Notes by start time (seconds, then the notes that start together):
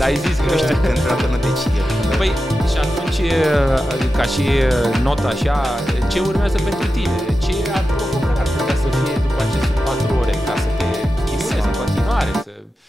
Already playing: F3 D4 E4 F4 G4 A4 C5 D5 E5
0.02 A1, open hi-hat
0.15 finger snap, closed hi-hat, tambourine, high conga
0.25 kick, clap, tambourine
0.39 C2 C3 C4 E4 G4 A#4, closed hi-hat, tambourine
0.49 open hi-hat
0.63 C3, closed hi-hat, tambourine, high conga
0.71 C2 C3 C4 E4 G4 A#4, kick, tambourine
0.86 closed hi-hat, tambourine
0.96 E2, open hi-hat, high conga
1.09 C3 C4 E4 G4 A4, closed hi-hat, tambourine
1.19 kick, clap, tambourine
1.33 tambourine, high conga
1.43 C3 C4 E4 G4 A#4, open hi-hat
1.56 closed hi-hat, tambourine
1.66 kick, tambourine, high conga
1.80 C3 C4 E4 G4 A#4, closed hi-hat, tambourine
1.89 A2, clap, open hi-hat
2.03 C2, closed hi-hat, tambourine, high conga
2.13 kick, clap, tambourine
2.27 C3 C4 E4 G4 A#4, closed hi-hat, tambourine
2.37 open hi-hat
2.50 A2, closed hi-hat, tambourine, high conga
2.60 F1 F3 E4 F4 G4 A4, kick, tambourine
2.74 closed hi-hat, tambourine
2.83 A1, finger snap, open hi-hat, high conga
2.96 F3 E4 F4 G4 A4, closed hi-hat, tambourine
3.07 kick, clap, tambourine
3.20 tambourine, high conga
3.30 F2 F3 E4 F4 G4 A4, finger snap, open hi-hat
3.44 closed hi-hat, tambourine
3.54 kick, tambourine, high conga
3.67 F1 F3 E4 F4 G4 A4, closed hi-hat, tambourine
3.77 A1, open hi-hat
3.91 finger snap, closed hi-hat, tambourine, high conga
4.00 kick, clap, tambourine
4.14 C2 G3 D4 F4 G4 A#4, closed hi-hat, tambourine
4.24 open hi-hat
4.37 G2, closed hi-hat, tambourine, high conga
4.47 G1 G3 D4 F4 G4 A#4, kick, tambourine
4.61 closed hi-hat, tambourine
4.71 C2, open hi-hat, high conga
4.77 F5
4.84 G3 D4 F4 G4 A4, closed hi-hat, tambourine
4.94 kick, clap, tambourine
5.07 tambourine, high conga
5.18 G2 G3 D4 F4 G4 A#4, open hi-hat
5.31 closed hi-hat, tambourine
5.41 kick, tambourine, high conga
5.55 G3 D4 F4 G4 A#4, closed hi-hat, tambourine
5.64 clap, open hi-hat
5.78 closed hi-hat, tambourine, high conga
5.88 kick, clap, tambourine
6.02 F2 G3 D4 F4 G4 A#4, closed hi-hat, tambourine
6.12 open hi-hat
6.25 closed hi-hat, tambourine, high conga
6.35 F1 F3 D4 E4 F4 G4 A4 D5, kick, tambourine
6.49 closed hi-hat, tambourine
6.58 A1, finger snap, open hi-hat, high conga
6.72 F3 E4 F4 G4 A4, closed hi-hat, tambourine
6.81 kick, clap, tambourine
6.95 tambourine, high conga
7.05 F2 F3 E4 F4 G4 A4, finger snap, open hi-hat
7.09 E5
7.18 closed hi-hat, tambourine
7.29 kick, tambourine, high conga
7.42 F1 F3 E4 F4 G4 A4, closed hi-hat, tambourine
7.52 A1, open hi-hat
7.65 finger snap, closed hi-hat, tambourine, high conga
7.75 kick, clap, tambourine
7.89 C2 C3 C4 E4 G4 A#4, closed hi-hat, tambourine
7.99 open hi-hat
8.13 C3, closed hi-hat, tambourine, high conga
8.23 C2 C3 C4 E4 G4 A#4, kick, tambourine
8.36 closed hi-hat, tambourine
8.46 E2, open hi-hat, high conga
8.59 C3 C4 E4 G4 A4, closed hi-hat, tambourine
8.69 kick, clap, tambourine
8.83 tambourine, high conga
8.93 C3 C4 E4 G4 A#4, open hi-hat
9.06 closed hi-hat, tambourine
9.16 kick, tambourine, high conga
9.30 C3 C4 E4 G4 A#4, closed hi-hat, tambourine
9.39 A2, clap, open hi-hat
9.53 C2, closed hi-hat, tambourine, high conga
9.63 kick, clap, tambourine
9.77 C3 C4 E4 G4 A#4, closed hi-hat, tambourine
9.87 open hi-hat
10.00 A2, closed hi-hat, tambourine, high conga
10.09 F1 F3 E4 F4 G4 A4, kick, tambourine
10.23 closed hi-hat, tambourine
10.33 A1, finger snap, open hi-hat, high conga
10.47 F3 E4 F4 G4 A4, closed hi-hat, tambourine
10.56 kick, clap, tambourine
10.70 tambourine, high conga
10.80 F2 F3 E4 F4 G4 A4, finger snap, open hi-hat
10.94 closed hi-hat, tambourine
11.03 kick, tambourine, high conga
11.17 F1 F3 E4 F4 G4 A4, closed hi-hat, tambourine
11.27 A1, open hi-hat
11.40 finger snap, closed hi-hat, tambourine, high conga
11.50 kick, clap, tambourine
11.64 C2 G3 D4 F4 G4 A#4, closed hi-hat, tambourine
11.74 G4, open hi-hat
11.88 G2, closed hi-hat, tambourine, high conga
11.97 G1 G3 D4 F4 G4 A#4, kick, tambourine
12.11 closed hi-hat, tambourine
12.21 C2, finger snap, clap, open hi-hat, high conga
12.34 G3 D4 F4 G4 A4, closed hi-hat, tambourine